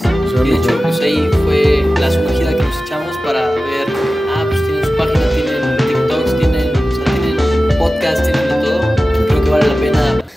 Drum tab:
CC |----------------|----------------|x---------------|----------------|
HH |x-x-x-x-x-x-xxx-|----------------|xxxxxxxxxxxxxxox|xxxxxxxxxxxxxxox|
SD |----r-------r---|o-------oo------|----o-------o---|----o-------o---|
T1 |----------------|-----------o----|----------------|----------------|
T2 |----------------|------------o---|----------------|----------------|
FT |----------------|--------------oo|----------------|----------------|
BD |o-o-----o-o-----|o---------------|o-------o-o-----|o-------o-o---o-|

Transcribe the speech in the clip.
Sí, sí. O sea, Y de hecho, pues ahí fue la sumergida que nos echamos para ver, ah, pues tienen su página, tienen TikToks, tienen, o sea, tienen podcast, tienen de todo. Creo que vale la pena.